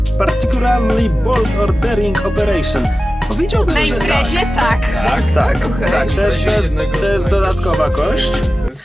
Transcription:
Already playing: G#3 D#4 C5 D#5
0.06 G#1, shaker
0.29 C5, cross-stick
0.43 kick
0.48 F#3 A#3, shaker
0.54 C4 D#4
0.67 C5
0.90 cross-stick
0.99 kick, shaker
1.36 cross-stick
1.41 F#3 A#3, cross-stick, shaker
1.47 C#4 D#4
1.68 D#1 A#3, kick
1.82 cross-stick
1.92 shaker
2.15 C#5, cross-stick
2.36 F#3 A#3 C#4, kick, shaker
2.40 F4
2.52 C#5 D#5
2.76 cross-stick
2.85 F#5, kick, shaker
2.99 G#5
3.22 cross-stick
3.31 D#1, shaker
3.54 D#1, kick
3.68 cross-stick
3.77 D#1, shaker
4.01 cross-stick
4.15 kick
4.21 F#3 A#3, shaker
4.26 C#4 F4
4.38 F#5
4.61 D#5, cross-stick
4.70 kick, shaker
5.08 cross-stick
5.13 D#2 F3 G#3
5.17 C4 A#4, cross-stick, shaker
5.40 F1 G#3, kick
5.55 cross-stick
5.64 shaker
5.74 F4 C5
5.86 C5, cross-stick
6.08 F3 G#3 C4 F4, kick, shaker
6.24 D#5
6.40 F5
6.48 cross-stick
6.57 kick, shaker
6.79 C5
6.94 cross-stick
7.03 F1, shaker
7.27 F1, kick
7.49 F1, shaker
7.72 C5, cross-stick
7.87 kick
7.92 F3 G#3
7.97 C4 F4, shaker
8.10 C5
8.34 cross-stick
8.43 kick, shaker

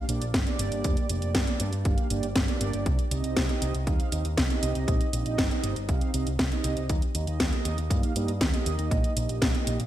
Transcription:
0.09 A#1 A#3 D4 G4 D5, closed hi-hat
0.21 A#1, closed hi-hat
0.34 G1, kick, snare, closed hi-hat
0.47 A#3 D4 G4 D5, closed hi-hat
0.59 G1, closed hi-hat
0.72 G1, closed hi-hat
0.84 F1, kick, closed hi-hat
0.97 closed hi-hat
1.09 F1 A#3 D4 G4 D5, closed hi-hat
1.22 F1, closed hi-hat
1.35 G2, kick, snare, closed hi-hat
1.47 A#3 D4 G4 D5, closed hi-hat
1.60 G2, closed hi-hat
1.73 G2, closed hi-hat
1.85 G1 A#3 D4 G4 F5, kick, closed hi-hat
1.98 closed hi-hat
2.10 G1 A#3 D4 G4 D5, closed hi-hat
2.23 G1, closed hi-hat
2.36 G1, kick, snare, closed hi-hat
2.48 A#3 D4 G4 D5, closed hi-hat
2.61 G1, closed hi-hat
2.73 G1, closed hi-hat
2.86 C2, kick, closed hi-hat
2.99 closed hi-hat
3.11 C2 C4 D#4 G4 D#5, closed hi-hat
3.24 C2, closed hi-hat
3.36 C2, kick, snare, closed hi-hat
3.49 C4 D#4 G4 D#5, closed hi-hat
3.62 C2, closed hi-hat
3.74 C2, closed hi-hat
3.87 D#2 C4 D#4 G4 F5, kick, closed hi-hat
4.00 closed hi-hat
4.12 D#2 C4 D#4 G4 D#5, closed hi-hat
4.25 D#2, closed hi-hat
4.37 C2, kick, snare, closed hi-hat
4.50 C4 D#4 G4 D#5, closed hi-hat
4.63 C2, closed hi-hat
4.75 C2, closed hi-hat
4.88 A#1, kick, closed hi-hat
5.01 closed hi-hat
5.13 A#1 C4 D#4 G4 D#5, closed hi-hat
5.26 A#1, closed hi-hat
5.38 G1, kick, snare, closed hi-hat
5.51 C4 D#4 G4 D#5, closed hi-hat
5.64 G1, closed hi-hat
5.76 G1, closed hi-hat
5.89 C2 C4 D#4 G4 F5, kick, closed hi-hat
6.01 closed hi-hat
6.14 C2 C4 D#4 G4 D#5, closed hi-hat
6.27 C2, closed hi-hat
6.39 C2, kick, snare, closed hi-hat
6.52 C4 D#4 G4 D#5, closed hi-hat
6.64 C2, closed hi-hat
6.77 C2, closed hi-hat
6.89 D#2, kick, closed hi-hat
7.02 closed hi-hat
7.15 D#2 A#3 D#4 G4 D#5, closed hi-hat
7.27 D#2, closed hi-hat
7.40 D#2, kick, snare, closed hi-hat
7.53 A#3 D#4 G4 D#5, closed hi-hat
7.65 D#2, closed hi-hat
7.78 D#2, closed hi-hat
7.90 G2 A#3 D#4 G4 F5, kick, closed hi-hat
8.03 closed hi-hat
8.16 G2 A#3 D#4 G4 D#5, closed hi-hat
8.28 G2, closed hi-hat
8.41 D#2, kick, snare, closed hi-hat
8.54 A#3 D#4 G4 D#5, closed hi-hat
8.66 D#2, closed hi-hat
8.79 D#2, closed hi-hat
8.91 A#1, kick, closed hi-hat
9.04 closed hi-hat
9.17 A#1 A#3 D#4 G4 D#5, closed hi-hat
9.29 A#1, closed hi-hat
9.42 A#1, kick, snare, closed hi-hat
9.54 A#3 D#4 G4 D#5, closed hi-hat
9.67 A#1, closed hi-hat
9.80 A#1, closed hi-hat

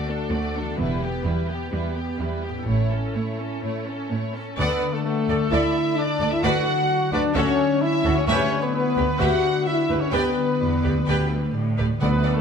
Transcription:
Already playing: D2 D3 A3 D4 F#4 A4
0.09 D4 A4
0.32 D2 A3 F#4 D5
0.56 D4 A4
0.61 E3
0.66 B3
0.70 E4
0.75 E2 B3 G4 B4
0.79 E1 G3 E4
1.02 B3 G4
1.24 E2 G3 E4 B4
1.48 B3 G4
1.72 E2 G3 E4 B4
1.95 B3 G4
2.19 E2 G3 E4 B4
2.42 B3 G4
2.49 A2
2.53 C#4
2.58 E4
2.62 E4 A4 C#5
2.67 A1 A2 A3 C#4 E4
2.90 C#4 A4
3.14 A2 A3 E4 C#5
3.39 C#4 A4
3.62 A2 A3 E4 C#5
3.86 C#4 A4
4.10 A2 A3 E4 C#5
4.33 C#4 A4
4.56 D2 D3 B3 A4 B4 D5 F#5
4.82 D4
4.93 A3 A4
5.04 A3 F#4 A4
5.29 D2 A4 D5
5.51 D2 D3 E4 A4 D5 E5
5.75 A3
5.96 D4 D5
6.20 D2 A4 D5
6.31 E4 E5
6.43 D2 D3 F#4 B4 D5 F#5
6.67 F#3
6.89 B4
7.12 D2 D4 F#4 B4 D5
7.35 D2 D3 C#4 F#4 A4 C#5 E5
7.58 D4
7.81 E4 E5
8.04 D2 F#4 A4 C#5
8.15 C#4 C#5
8.27 D2 D3 C#4 G4 B4 C#5 E5
8.50 D4
8.61 B3 B4
8.73 B3 E4 B4
8.97 D2 G4 B4
9.19 D2 D3 F#4 G4 B4 E5 F#5
9.42 D4
9.65 E4 E5
9.89 D2 G4 B4
10.00 C#4 C#5
10.12 D2 D3 B3 G4 B4 D5 G5
10.37 G3
10.60 E2 D5
10.83 D2 G4 B4 D5
10.97 D2
11.07 D2 D3 G4 B4 D5 G5
11.31 G3
11.54 A2 D5
11.77 D2 G4 B4 D5
12.00 D2 D3 B3 A4 B4 D5 F#5
12.23 F#3 A4 D5 F#5
12.34 A3 A4

